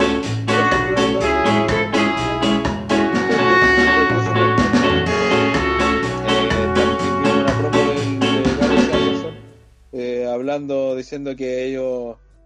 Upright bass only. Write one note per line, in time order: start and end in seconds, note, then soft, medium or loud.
0.00 0.16 C#2 loud
0.24 0.65 A1 loud
0.71 1.12 B1 loud
1.20 1.41 C#2 loud
1.45 1.65 A1 medium
1.68 2.09 G#1 medium
2.16 2.57 B1 loud
2.65 3.06 E1 loud
3.13 3.34 F#1 loud
3.38 3.58 B1 medium
3.62 4.03 C#2 medium
4.09 4.51 A1 medium
4.58 4.99 E1 loud
5.06 5.27 F#1 loud
5.31 5.51 A1 medium
5.55 5.96 C#2 medium
6.02 6.43 B1 medium
6.51 6.92 E1 medium
6.99 7.21 F#1 loud
7.25 7.44 G#1 medium
7.48 7.69 A1 medium
7.73 7.93 B1 loud
7.96 8.37 A1 medium
8.45 8.85 C#2 medium
8.93 9.16 F#1 medium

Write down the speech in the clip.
ya fue el primer retador de, de Chris Bay y perdió, perdió su oportunidad. Eh, también vimos una promo de Gallus y Anderson eh, hablando, diciendo que ellos